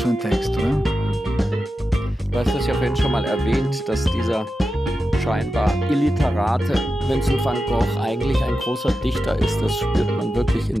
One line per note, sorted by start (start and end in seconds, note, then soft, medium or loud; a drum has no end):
0.00 0.33 F4 medium
0.00 muted clean electric guitar stroke soft
0.05 closed hi-hat medium
0.19 muted clean electric guitar stroke soft
0.19 closed hi-hat soft
0.31 0.85 G4 loud
0.31 kick medium
0.31 snare loud
0.45 0.54 A#1 medium
0.45 muted clean electric guitar stroke soft
0.57 0.68 F#1 loud
0.57 0.72 C4 medium
0.57 0.71 G4 medium
0.57 0.70 A#4 medium
0.57 closed hi-hat medium
0.71 0.81 G1 medium
0.71 muted clean electric guitar stroke medium
0.71 closed hi-hat soft
0.85 1.14 G#1 loud
0.85 1.10 C4 medium
0.85 1.10 G4 medium
0.85 1.89 A#4 medium
0.85 1.10 A#4 medium
0.85 kick loud
0.85 closed hi-hat medium
1.11 muted clean electric guitar stroke soft
1.11 closed hi-hat medium
1.25 1.35 A#1 medium
1.25 1.37 C4 soft
1.25 1.37 G4 medium
1.25 1.36 A#4 medium
1.25 closed hi-hat soft
1.38 1.58 G#2 loud
1.38 muted clean electric guitar stroke soft
1.38 kick loud
1.38 snare loud
1.52 1.64 C4 medium
1.52 1.65 G4 medium
1.52 1.65 A#4 medium
1.65 muted clean electric guitar stroke soft
1.65 closed hi-hat medium
1.78 1.89 G#1 medium
1.78 muted clean electric guitar stroke soft
1.78 closed hi-hat soft
1.92 2.11 G#1 medium
1.92 2.07 C4 medium
1.92 2.07 G4 medium
1.92 2.05 A#4 medium
1.92 kick loud
1.92 closed hi-hat medium
2.07 muted clean electric guitar stroke soft
2.19 2.38 G1 medium
2.19 muted clean electric guitar stroke soft
2.19 closed hi-hat medium
2.32 2.43 C4 soft
2.32 2.44 G4 medium
2.32 2.44 A#4 medium
2.32 closed hi-hat soft
2.44 3.00 G#4 medium
2.44 muted clean electric guitar stroke soft
2.44 kick loud
2.44 snare loud
2.59 2.69 A#1 medium
2.59 2.71 C4 medium
2.59 2.70 G4 medium
2.59 2.70 A#4 medium
2.72 2.87 B1 loud
2.72 2.87 C4 medium
2.72 2.85 G4 medium
2.72 2.84 A#4 loud
2.72 closed hi-hat medium
2.85 2.96 C2 medium
2.85 muted clean electric guitar stroke soft
2.85 closed hi-hat soft
2.98 3.18 C#2 loud
2.98 3.13 C4 medium
2.98 3.12 F4 medium
2.98 3.11 G#4 medium
2.98 4.07 G#4 medium
2.98 kick loud
2.98 closed hi-hat medium
3.12 muted clean electric guitar stroke soft
3.26 3.37 C4 medium
3.26 3.38 F4 medium
3.26 3.38 G#4 medium
3.26 closed hi-hat medium
3.39 3.48 C#2 medium
3.39 3.51 C4 medium
3.39 3.51 F4 medium
3.39 3.51 G#4 medium
3.39 closed hi-hat soft
3.52 3.71 C#3 medium
3.52 3.67 C4 medium
3.52 3.66 F4 medium
3.52 3.65 G#4 loud
3.52 kick loud
3.52 snare loud
3.66 muted clean electric guitar stroke soft
3.66 closed hi-hat soft
3.79 muted clean electric guitar stroke soft
3.79 closed hi-hat medium
3.92 4.02 C#2 medium
3.92 4.05 C4 soft
3.92 4.04 F4 medium
3.92 4.04 G#4 medium
3.92 closed hi-hat soft
4.05 4.25 F2 medium
4.05 4.61 C5 loud
4.05 muted clean electric guitar stroke soft
4.05 kick loud
4.05 closed hi-hat medium
4.19 4.32 C4 medium
4.19 4.33 F4 medium
4.19 4.33 G#4 medium
4.33 muted clean electric guitar stroke soft
4.33 closed hi-hat medium
4.46 muted clean electric guitar stroke soft
4.46 closed hi-hat soft
4.60 5.16 A#4 loud
4.60 kick loud
4.60 snare loud
4.73 4.83 C#2 medium
4.73 muted clean electric guitar stroke soft
4.86 4.96 F#1 medium
4.86 5.01 C#4 medium
4.86 5.01 F4 medium
4.86 4.99 A#4 loud
4.86 closed hi-hat medium
4.99 5.09 F1 medium
4.99 muted clean electric guitar stroke soft
4.99 closed hi-hat soft
5.13 5.41 F#1 loud
5.13 5.38 C#4 medium
5.13 5.38 F4 medium
5.13 5.68 F#4 medium
5.13 5.38 A#4 medium
5.13 kick loud
5.13 closed hi-hat medium
5.41 muted clean electric guitar stroke soft
5.41 closed hi-hat medium
5.53 5.63 C#2 medium
5.53 5.66 C#4 soft
5.53 5.66 F4 medium
5.53 5.65 A#4 medium
5.53 closed hi-hat soft
5.67 5.86 F#2 loud
5.67 6.44 F4 medium
5.67 muted clean electric guitar stroke soft
5.67 kick loud
5.67 snare loud
5.81 5.93 C#4 medium
5.81 5.94 F4 medium
5.81 5.94 A#4 medium
5.93 muted clean electric guitar stroke soft
5.93 snare soft
5.93 open hi-hat medium
6.06 6.16 F#2 medium
6.06 muted clean electric guitar stroke soft
6.06 closed hi-hat soft
6.20 6.39 F2 medium
6.20 6.35 C#4 medium
6.20 6.33 F4 medium
6.20 6.32 A#4 medium
6.20 kick loud
6.20 closed hi-hat medium
6.33 muted clean electric guitar stroke soft
6.46 6.65 F#2 medium
6.46 muted clean electric guitar stroke soft
6.46 closed hi-hat medium
6.59 6.71 C#4 soft
6.59 6.72 F4 soft
6.59 6.71 A#4 medium
6.59 closed hi-hat soft
6.72 6.88 C#4 medium
6.72 6.85 F4 medium
6.72 6.84 A#4 medium
6.72 kick loud
6.72 snare loud
6.76 7.29 G#4 medium
6.86 6.96 F#1 medium
6.86 muted clean electric guitar stroke soft
7.00 7.10 F#1 medium
7.00 muted clean electric guitar stroke soft
7.00 open hi-hat medium
7.13 7.27 G1 medium
7.13 7.26 C#4 soft
7.13 7.26 F4 medium
7.13 7.25 A#4 medium
7.13 closed hi-hat soft
7.26 7.46 G#1 loud
7.26 7.41 C4 medium
7.26 7.41 G4 medium
7.26 7.39 A#4 medium
7.26 kick loud
7.26 closed hi-hat medium
7.30 8.32 G#4 medium
7.41 muted clean electric guitar stroke soft
7.53 7.65 C4 medium
7.53 7.65 G4 medium
7.53 7.66 A#4 medium
7.53 closed hi-hat medium
7.67 7.77 G#1 medium
7.67 7.79 C4 soft
7.67 7.79 G4 medium
7.67 7.79 A#4 medium
7.67 closed hi-hat soft
7.81 8.00 G#2 medium
7.81 7.95 C4 medium
7.81 7.94 G4 medium
7.81 7.92 A#4 loud
7.81 kick loud
7.81 snare loud
7.94 muted clean electric guitar stroke medium
8.07 muted clean electric guitar stroke soft
8.07 snare soft
8.07 closed hi-hat medium
8.20 8.30 G#1 medium
8.20 8.33 C4 soft
8.20 8.32 G4 medium
8.20 8.32 A#4 medium
8.20 closed hi-hat soft
8.33 8.53 C2 medium
8.33 8.60 C5 loud
8.33 muted clean electric guitar stroke soft
8.33 kick loud
8.33 closed hi-hat medium
8.48 8.60 C4 medium
8.48 8.61 G4 medium
8.48 8.61 A#4 medium
8.61 9.37 C5 loud
8.61 muted clean electric guitar stroke soft
8.61 closed hi-hat medium
8.75 muted clean electric guitar stroke soft
8.75 closed hi-hat soft
8.88 kick loud
8.88 snare loud
9.01 9.11 A#1 medium
9.01 muted clean electric guitar stroke soft
9.15 9.24 F#1 medium
9.15 9.29 C4 medium
9.15 9.28 G4 medium
9.15 9.27 A#4 medium
9.15 closed hi-hat medium
9.28 9.38 G1 medium
9.28 muted clean electric guitar stroke soft
9.28 closed hi-hat soft
9.41 9.70 G#1 loud
9.41 9.66 C4 medium
9.41 9.66 G4 medium
9.41 9.66 A#4 medium
9.41 9.68 A#4 medium
9.41 kick loud
9.41 closed hi-hat medium
9.54 closed hi-hat soft
9.69 10.45 G#4 medium
9.69 muted clean electric guitar stroke soft
9.69 closed hi-hat medium
9.81 9.91 A#1 medium
9.81 9.93 C4 medium
9.81 9.93 G4 medium
9.81 9.93 A#4 medium
9.81 closed hi-hat soft
9.95 10.14 G#2 loud
9.95 muted clean electric guitar stroke soft
9.95 kick loud
9.95 snare loud
10.08 10.19 C4 medium
10.08 10.20 G4 medium
10.08 10.21 A#4 medium
10.21 muted clean electric guitar stroke soft
10.21 closed hi-hat medium
10.34 10.44 G#1 medium
10.34 muted clean electric guitar stroke soft
10.34 closed hi-hat soft
10.48 10.67 G#1 medium
10.48 10.63 C4 medium
10.48 10.61 G4 medium
10.48 10.60 A#4 medium
10.48 kick loud
10.48 closed hi-hat medium
10.61 muted clean electric guitar stroke soft
10.74 10.78 G1 medium
10.74 muted clean electric guitar stroke soft